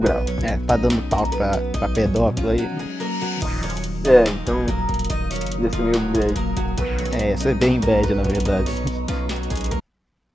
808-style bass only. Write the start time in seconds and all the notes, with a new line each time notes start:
0.06 B1
0.38 B1
0.69 B1
1.11 B1
1.74 B1
2.06 B1
2.27 B2
2.37 B1
3.42 D#1
4.47 D#1
4.68 D#1
4.89 D#1
5.10 D#1
5.41 F#1
5.73 D#1
6.15 D#1
6.36 D#1
6.57 D#1
6.78 B1
7.82 B1
8.03 B1
8.24 B1
8.45 B1
9.08 B1
9.50 B1
9.71 B1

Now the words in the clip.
Grau. É, tá dando pau pra, pra pedófilo aí. É, então. Ia ser meio bad. É, ia ser bem bad, na verdade.